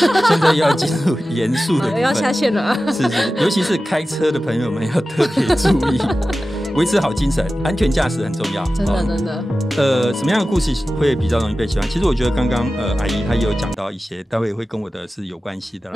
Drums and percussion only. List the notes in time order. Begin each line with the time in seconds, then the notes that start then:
5.49 closed hi-hat
5.80 closed hi-hat
6.23 closed hi-hat
6.33 finger snap, snare, closed hi-hat
6.65 closed hi-hat
6.86 closed hi-hat
6.91 closed hi-hat
6.96 closed hi-hat
7.02 closed hi-hat
7.18 closed hi-hat
7.49 closed hi-hat
7.92 closed hi-hat
8.02 closed hi-hat
8.34 closed hi-hat
8.44 finger snap, snare, closed hi-hat
8.65 closed hi-hat
8.87 closed hi-hat
9.18 closed hi-hat
9.61 closed hi-hat
9.71 finger snap, snare, closed hi-hat
10.03 closed hi-hat
10.24 closed hi-hat
10.29 closed hi-hat
10.35 closed hi-hat
10.40 closed hi-hat
10.56 closed hi-hat
10.87 closed hi-hat
11.30 closed hi-hat
11.40 closed hi-hat
11.72 closed hi-hat
11.82 finger snap, snare, closed hi-hat
12.04 closed hi-hat
12.25 closed hi-hat
12.56 closed hi-hat
12.99 closed hi-hat
13.09 finger snap, snare, closed hi-hat
13.41 closed hi-hat
13.62 closed hi-hat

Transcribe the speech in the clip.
现在要进入严肃的部分要下。线了 啊！是是，尤其是开车的朋友们要特别注意，维持好精神，安全驾驶很重要。真的哦真的，呃，什么样的故事会比较容易被喜欢？其实我觉得刚刚呃阿姨她也有讲到一些，待会会跟我的是有关系的啦。